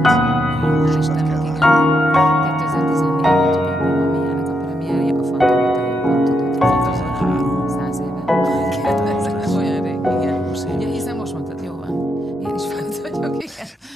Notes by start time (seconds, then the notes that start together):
0.05 D#2 F#5 B5 D#6 F#6
0.62 D#3 F3 A#3 C#4
1.62 D#3 F3 A#3 C#4 F5 A#5 C#6 F6
2.14 C#5 F#5 A#5 C#6
2.72 D#3 F3 A#3 C#4
3.24 F#2 A#4 D#5 F#5 A#5
3.79 C#3 F3 A#3 C#4
4.87 C#3 F3 A#3 C#4
5.40 F#4 B4 D#5 F#5
6.03 C#3 F3 A#3 C#4
6.61 B1 C#5 F#5 A5 C#6
7.20 D3 F#3 A3 C#4
8.28 D3 F#3 A3 C#4 B4 E5 G#5 B5
8.85 G#2 G#4 C#5 F5 G#5
9.47 C#3 F#3 A#3 C#4
10.05 F#2 F#4 B4 D#5 F#5
10.67 C#3 F3 A#3 C#4
11.88 C#3 F3 A#3 C#4
12.45 G#4
13.12 C#3 F3 A#3 C#4